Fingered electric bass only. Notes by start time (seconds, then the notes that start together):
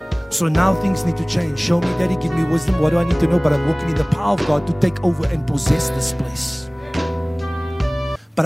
Already playing: A#1
0.12 F#1
0.55 G#1
1.82 B1
2.68 B1
3.10 C#2
4.38 G1
5.24 B1
5.67 C2
6.94 E2
7.80 C2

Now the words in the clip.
So now things need to change. Show me, Daddy, give me wisdom. What do I need to know? But I'm walking in the power of God to take over and possess this place. But